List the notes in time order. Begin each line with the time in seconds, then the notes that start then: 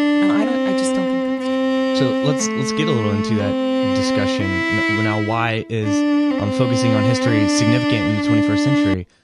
Already playing: D4
0.41 C4
1.40 C4
2.40 A3
3.40 C4
4.39 E4
5.84 D4
6.31 C4
6.38 D4
6.44 C4
7.28 D4
8.27 D4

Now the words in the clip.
And I don't, I just don't think that's true. So let's let's get a little into that discussion now. Why is um, focusing on history significant in the 21st century?